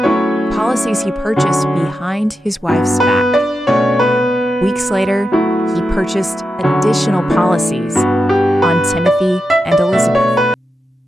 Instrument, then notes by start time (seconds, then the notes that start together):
grand piano
0.03 F#3 A3 C#4 E4 C#5
1.36 D3 F#3 C#4
2.68 G2 F#3 B3
3.00 B3 B4
3.34 D4 D5
3.67 B2 A3 C#4 D4 C#5
3.99 B3 B4
5.32 F#3 A3 E4
6.63 D3 F#3 C#4
7.30 E3 A3 D4
7.95 G2 B3 F#4
8.29 G4
8.62 B4
9.06 D5
9.50 E5
9.72 D5
9.92 B2 A3 D4 E5
10.15 C#5
10.37 B4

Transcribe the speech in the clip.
policies he purchased behind his wife's back. Weeks later, he purchased additional policies on Timothy and Elizabeth.